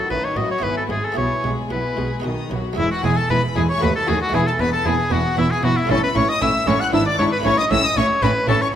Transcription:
Already playing: F#3 B3 D#4 F#4 B5
0.10 A1 A2 D#3 D#4 B4 A5
0.24 C#5
0.36 A1 A2 F#3 F#4 D#5 B5
0.51 C#5
0.59 B3 E4 G#4
0.63 G#1 G#2 B3 E4 B4 G#5
0.77 A4
0.89 G#1 G#2 G#3 G#4 B5
1.05 A4
1.12 B3 E4 G#4
1.17 B1 B2 B3 E4 C#5 G#5
1.44 B1 B2 G#3 G#4 B5
1.71 B1 B2 B3 E4 B4 G#5
1.97 B1 B2 G#3 G#4 B5
2.20 B3 D#4 F#4
2.24 B1 B2 D#3 D#4 D#6
2.51 B1 B2 F#3 F#4 B5
2.73 G#3 B3 E4
2.77 E1 E2 G#3 E4 E5
2.91 F#4 F#5
3.04 E1 E2 G#3 E4 G#4 G#5
3.17 A4 A5
3.30 E1 E2 G#3 E4 B4 B5
3.56 E1 E2 G#3 E4 G#4 G#5
3.69 C#5 C#6
3.78 A3 B3 F#4
3.82 D#2 A3 F#4 B4 B5
3.95 A4 A5
4.08 D#2 A3 F#4 G#4 G#5
4.21 F#4 F#5
4.29 G#3 B3 E4
4.34 E1 E2 B3 E4 G#4 G#5
4.47 A4 A5
4.59 E1 E2 B3 E4 B4 B5
4.73 A4 A5
4.86 E1 E2 B3 E4 G#4 G#5
5.11 E1 E2 B3 E4 F#4 F#5
5.37 E1 E2 B3 E4 E5
5.51 G#4 G#5
5.63 E1 E2 B3 E4 F#4 F#5
5.77 E4 E5
5.85 A3 C#4 E4
5.89 A1 A2 C#4 E4 A4 A5
6.03 B4 B5
6.15 A1 A2 C#4 E4 C#5 C#6
6.29 D#5 D#6
6.41 A1 A2 C#4 E4 E5 E6
6.67 A1 A2 C#4 E4 C#5 C#6
6.81 F#5 F#6
6.89 G#1 B3 D4 E4
6.93 G#2 E4 E5 E6
7.06 D5 D6
7.19 G#1 G#2 D4 E4 C#5 C#6
7.32 B4 B5
7.40 A3 C#4 E4
7.45 A1 A2 C#4 E4 C#5 C#6
7.58 D#5 D#6
7.70 A1 A2 C#4 E4 E5 E6
7.84 D#5 D#6
7.96 A1 A2 C#4 E4 C#5 C#6
8.22 A1 A2 C#4 E4 B4 B5
8.48 A1 A2 C#4 E4 A4 A5
8.61 C#5 C#6

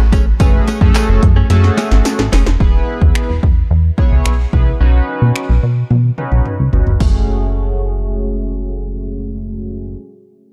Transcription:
Already playing: A1
0.12 G1 A3 C#4 G#4, kick, closed hi-hat, tambourine
0.26 muted clean electric guitar stroke
0.40 F#1 A3 C#4 F#4 G#4 B4, kick, closed hi-hat, tambourine
0.54 muted clean electric guitar stroke
0.67 A3 C#4 G#4, closed hi-hat, tambourine
0.81 F#2 A3 C#4 F#4 G#4 A4, kick
0.95 A3 C#4 G#4, clap, closed hi-hat, tambourine
1.09 F#1, muted clean electric guitar stroke
1.22 F#2, muted clean electric guitar stroke, kick, closed hi-hat
1.36 A3 C#4 G#4
1.50 F#2 A3 C#4 F#4 G#4 A4, muted clean electric guitar stroke, snare, closed hi-hat, tambourine
1.64 muted clean electric guitar stroke, snare
1.77 A3 C#4 G#4, snare, closed hi-hat, tambourine
1.91 G#1, muted clean electric guitar stroke, snare
2.05 snare, closed hi-hat, tambourine
2.19 A1, muted clean electric guitar stroke, snare
2.32 F#1 A3 C#4 G#4, snare, open hi-hat, tambourine
2.46 F1, muted clean electric guitar stroke, snare
2.60 E1 B3 E4 G#4 B4, kick
3.02 E2, kick
3.15 finger snap
3.29 E1
3.43 E2, kick
3.71 E2
3.98 B3 E4 G#4 C#5, kick
4.12 C#2
4.26 B1, finger snap
4.53 C2 B3 E4 G#4 B4, kick
4.80 B1 C#4 D#4 F#4 B4
5.22 B2
5.36 finger snap
5.49 B1
5.63 B2
5.91 B2, high tom
6.18 C#4 D#4 F#4 B4, mid tom
6.32 B1, mid tom
6.46 mid tom
6.59 C#2
6.73 G#1 C#4 D#4 F#4 B4, floor tom
6.87 G1, floor tom
7.00 F#1 A3 C#4 F#4 G#4, kick, crash

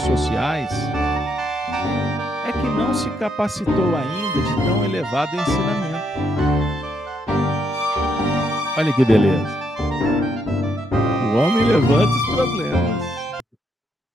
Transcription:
Already playing: A4 D5 F#5
0.01 D2 D3 F#3 A3 D4 F#4
0.24 D5 F#5 A5
0.69 A1 A2 D3 F#3 A3 D4 F#4 G5
0.92 D2 D3 F#3 A3 D4 F#4 D5 F#5 A5
1.15 A#5
1.20 A5
1.26 A#5
1.38 F#5 A5 C6
1.62 F1
1.67 E2
1.72 F2 D5 G5 A#5
1.79 F#2
1.84 G1 G2 D3 G3 A#3 D4 G4
2.18 A#4 D5 G5
2.52 D2 D3 G3 A#3 D4 G4
2.63 C5 D#5
2.75 G1 G2 D3 G3 C4 D4 D#4
3.10 D5
3.22 C5 D#5
3.55 D5
3.66 A1 A2 C3 D#3 A3 C4 D#4 A4 C5 D#5
4.12 C6
4.34 D#1 D#2 C3 D#3 A3 C4 D#4
4.46 A#5
4.56 A1 A2 C3 F3 A3 C4 F4 C6
5.03 F5 A#5
5.37 D5 E5 A5
5.47 C2 C3 D3 G3 C4 D4 E4
5.82 G5
5.93 G4 E5
6.15 G1 G2 D3 G3 C4 D4 E4
6.37 D2 D3 A3 C4 D4 F#4 A4 C5 F#5
6.60 A5
6.83 D5
7.06 F#5
7.28 G1 G2 D3 G3 A#3 D4 G4 A#4 D5 G5
7.73 D6
7.95 D2 D3 G3 A#3 D4 G4 G5
8.18 G1 G2 D3 G3 A#3 D4 G4 A#5
8.41 D6
8.65 D5 G5 A#5
8.99 D5 A5
9.10 G1 G2 D3 A3 A#3 G4
9.45 G5
9.61 A5
9.76 D2 D3 A3 A#3 G4 C6
9.91 A#5
10.00 G1 G2 C3 G3 A#3 E4
10.05 A5
10.22 G5
10.36 F5
10.46 G1 G2 C3 G3 A#3 E4 E5
10.62 D5
10.77 E5
10.91 A1 A2 C3 G3 A3 F4 G4 C5 D#5
11.37 C6
11.59 A1 A2 C3 G3 A3 F4
11.82 A#1 A#2 D3 F3 A#3 F4 A#5
11.92 D6
12.27 F1 F2 D3 F3 A#3 F4 C6
12.38 D6
12.72 F2 C3 F3 A3 F4 C5 G5
12.86 F5
13.01 A5
13.17 G5
13.33 F5

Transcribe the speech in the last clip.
sociais, é que não se capacitou ainda de tão elevado ensinamento. Olha que beleza. O homem levanta os problemas